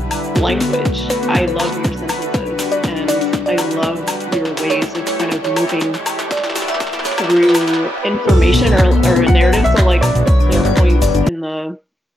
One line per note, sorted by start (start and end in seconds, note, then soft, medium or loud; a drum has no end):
0.00 4.28 D3 medium
0.00 0.34 G3 medium
0.00 0.32 E4 medium
0.00 4.28 B4 medium
0.00 0.26 F#5 loud
0.11 open hi-hat loud
0.11 high woodblock medium
0.11 shaker medium
0.23 shaker soft
0.36 2.32 A3 medium
0.36 2.32 F#4 medium
0.36 0.44 A4 loud
0.36 kick loud
0.36 snare medium
0.36 closed hi-hat medium
0.36 riser medium
0.36 shaker soft
0.48 0.57 B3 medium
0.48 shaker soft
0.60 0.69 B3 medium
0.60 snare medium
0.60 open hi-hat loud
0.60 shaker medium
0.73 0.81 B4 loud
0.73 closed hi-hat medium
0.73 shaker soft
0.85 0.94 B3 medium
0.85 kick loud
0.85 snare medium
0.85 closed hi-hat medium
0.85 shaker medium
0.98 1.06 B3 medium
0.98 closed hi-hat soft
0.98 shaker soft
1.10 1.19 B4 medium
1.10 snare medium
1.10 open hi-hat loud
1.10 shaker medium
1.23 1.31 B3 medium
1.23 closed hi-hat medium
1.23 shaker soft
1.35 1.44 B3 medium
1.35 kick loud
1.35 snare medium
1.35 closed hi-hat medium
1.35 shaker soft
1.48 2.24 B4 loud
1.48 closed hi-hat soft
1.48 shaker soft
1.59 snare medium
1.59 open hi-hat loud
1.59 high woodblock medium
1.59 shaker medium
1.72 closed hi-hat soft
1.72 shaker soft
1.84 kick loud
1.84 snare medium
1.84 closed hi-hat medium
1.84 shaker soft
1.97 shaker soft
2.09 snare medium
2.09 open hi-hat loud
2.09 high woodblock medium
2.09 shaker medium
2.22 closed hi-hat soft
2.22 shaker soft
2.34 4.30 G3 medium
2.34 4.30 F#4 medium
2.34 2.43 B4 loud
2.34 kick loud
2.34 snare medium
2.34 closed hi-hat medium
2.34 shaker medium
2.46 2.55 D4 medium
2.46 shaker soft
2.59 2.67 D4 medium
2.59 snare medium
2.59 open hi-hat loud
2.59 shaker medium
2.72 2.80 D5 medium
2.72 closed hi-hat medium
2.72 shaker soft
2.84 2.92 D4 medium
2.84 kick loud
2.84 snare medium
2.84 closed hi-hat medium
2.84 shaker soft
2.96 3.04 D4 medium
2.96 closed hi-hat soft
2.96 shaker soft
3.08 3.17 D5 loud
3.08 snare medium
3.08 open hi-hat loud
3.08 shaker medium
3.21 3.29 D4 medium
3.21 closed hi-hat medium
3.21 shaker soft
3.33 3.42 D4 medium
3.33 kick loud
3.33 snare medium
3.33 closed hi-hat medium
3.33 shaker medium
3.46 4.23 D5 loud
3.46 closed hi-hat soft
3.46 shaker soft
3.58 snare medium
3.58 open hi-hat loud
3.58 high woodblock medium
3.58 shaker loud
3.71 closed hi-hat medium
3.71 shaker soft
3.83 kick loud
3.83 snare medium
3.83 closed hi-hat medium
3.83 shaker soft
3.96 shaker soft
4.07 snare medium
4.07 open hi-hat loud
4.07 high woodblock medium
4.07 shaker medium
4.20 closed hi-hat medium
4.20 shaker soft
4.32 8.25 E3 medium
4.32 6.29 A3 medium
4.32 8.25 G4 medium
4.32 4.41 C#5 loud
4.32 6.29 C#5 medium
4.32 kick loud
4.32 snare medium
4.32 closed hi-hat medium
4.32 shaker soft
4.45 4.53 E4 medium
4.45 snare medium
4.45 shaker soft
4.57 4.66 E4 medium
4.57 snare medium
4.57 open hi-hat loud
4.57 shaker medium
4.70 4.78 C#5 medium
4.70 snare medium
4.70 closed hi-hat medium
4.70 shaker soft
4.82 4.91 E4 medium
4.82 kick loud
4.82 snare medium
4.82 closed hi-hat medium
4.82 shaker medium
4.95 5.03 E4 medium
4.95 snare medium
4.95 closed hi-hat soft
4.95 shaker soft
5.06 5.15 C#5 loud
5.06 snare loud
5.06 open hi-hat loud
5.06 shaker medium
5.19 5.28 E4 medium
5.19 snare medium
5.19 closed hi-hat medium
5.19 shaker soft
5.31 5.40 E4 medium
5.31 kick loud
5.31 snare loud
5.31 closed hi-hat medium
5.31 shaker soft
5.44 6.21 C#5 medium
5.44 snare medium
5.44 closed hi-hat soft
5.44 shaker soft
5.56 snare medium
5.56 open hi-hat loud
5.56 high woodblock medium
5.56 shaker medium
5.69 snare medium
5.69 closed hi-hat medium
5.69 shaker soft
5.80 kick loud
5.80 snare loud
5.80 closed hi-hat medium
5.80 shaker soft
5.94 snare medium
5.94 shaker soft
6.06 snare loud
6.06 open hi-hat loud
6.06 high woodblock medium
6.06 shaker medium
6.19 snare medium
6.19 closed hi-hat medium
6.19 shaker soft
6.31 8.27 B3 medium
6.31 6.39 D5 loud
6.31 8.27 D5 medium
6.31 kick loud
6.31 snare loud
6.31 closed hi-hat medium
6.31 shaker medium
6.37 snare medium
6.44 6.52 E4 medium
6.44 snare medium
6.44 closed hi-hat soft
6.44 shaker soft
6.50 snare medium
6.56 6.64 E4 medium
6.56 snare loud
6.56 open hi-hat loud
6.56 shaker medium
6.62 snare medium
6.68 6.76 E5 loud
6.68 snare medium
6.68 closed hi-hat medium
6.68 shaker soft
6.74 snare medium
6.80 6.89 E4 medium
6.80 kick loud
6.80 snare loud
6.80 closed hi-hat medium
6.80 shaker medium
6.87 snare medium
6.92 7.01 E4 medium
6.92 snare medium
6.92 closed hi-hat soft
6.92 shaker soft
6.99 snare medium
7.05 7.14 C#5 medium
7.05 kick medium
7.05 snare loud
7.05 open hi-hat loud
7.05 shaker medium
7.11 snare medium
7.18 7.26 E4 medium
7.18 snare loud
7.18 closed hi-hat medium
7.18 high woodblock medium
7.18 shaker soft
7.24 snare medium
7.30 7.39 E4 medium
7.30 kick loud
7.30 snare loud
7.30 closed hi-hat medium
7.30 shaker soft
7.36 snare medium
7.42 7.80 B4 medium
7.42 snare medium
7.42 closed hi-hat soft
7.42 shaker soft
7.49 snare loud
7.55 snare loud
7.55 open hi-hat loud
7.55 high woodblock medium
7.55 shaker medium
7.61 snare medium
7.67 snare loud
7.67 closed hi-hat medium
7.67 shaker soft
7.73 snare medium
8.03 8.29 B4 medium
8.27 11.29 D3 medium
8.27 11.29 F#3 medium
8.27 10.25 A3 medium
8.27 11.29 B3 medium
8.27 9.23 A4 medium
8.27 8.38 A4 loud
8.27 kick loud
8.27 closed hi-hat medium
8.27 crash loud
8.27 impact medium
8.27 shaker soft
8.42 8.50 B3 medium
8.42 shaker soft
8.54 8.62 B1 loud
8.54 8.62 B3 medium
8.54 open hi-hat loud
8.54 shaker medium
8.67 8.74 B1 medium
8.67 8.75 B4 loud
8.67 closed hi-hat medium
8.67 shaker soft
8.78 8.87 B3 medium
8.78 kick loud
8.78 clap loud
8.78 closed hi-hat medium
8.78 shaker soft
8.91 9.00 B3 medium
8.91 closed hi-hat soft
8.91 shaker soft
9.03 9.12 B1 loud
9.03 9.12 B4 medium
9.03 open hi-hat loud
9.03 shaker loud
9.16 9.24 B1 medium
9.16 9.24 B3 medium
9.16 closed hi-hat medium
9.16 shaker soft
9.27 9.37 B3 medium
9.27 9.62 F#5 loud
9.27 kick loud
9.27 closed hi-hat medium
9.27 shaker medium
9.41 10.18 B4 loud
9.41 closed hi-hat soft
9.41 shaker soft
9.53 9.61 A1 loud
9.53 open hi-hat loud
9.53 high woodblock medium
9.53 shaker medium
9.64 9.74 B1 medium
9.64 10.03 E5 loud
9.64 closed hi-hat medium
9.64 shaker soft
9.78 kick loud
9.78 clap loud
9.78 closed hi-hat medium
9.78 shaker medium
9.91 shaker soft
10.01 10.11 B1 medium
10.01 10.27 D5 medium
10.01 open hi-hat loud
10.01 high woodblock medium
10.01 shaker medium
10.15 10.23 B1 medium
10.15 closed hi-hat medium
10.15 shaker soft
10.26 11.29 G3 medium
10.26 10.36 B4 loud
10.26 10.78 C#5 loud
10.26 kick loud
10.26 closed hi-hat medium
10.26 shaker soft
10.40 10.48 D4 medium
10.40 shaker soft
10.52 10.61 G1 loud
10.52 10.61 D4 medium
10.52 open hi-hat loud
10.52 shaker medium
10.65 10.73 G1 medium
10.65 10.73 D5 loud
10.65 clap soft
10.65 closed hi-hat medium
10.65 shaker soft
10.75 10.86 D4 medium
10.75 11.22 B4 medium
10.75 kick loud
10.75 clap loud
10.75 closed hi-hat medium
10.75 shaker medium
10.90 10.98 D4 medium
10.90 closed hi-hat soft
10.90 shaker soft
11.02 11.10 G1 loud
11.02 11.10 D5 medium
11.02 open hi-hat loud
11.02 shaker loud
11.14 11.22 G1 medium
11.14 11.23 D4 medium
11.14 closed hi-hat medium
11.14 shaker soft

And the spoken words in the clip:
language. I love your sentences and I love your ways of kind of moving through information or, or a narrative. So, like, there are points in the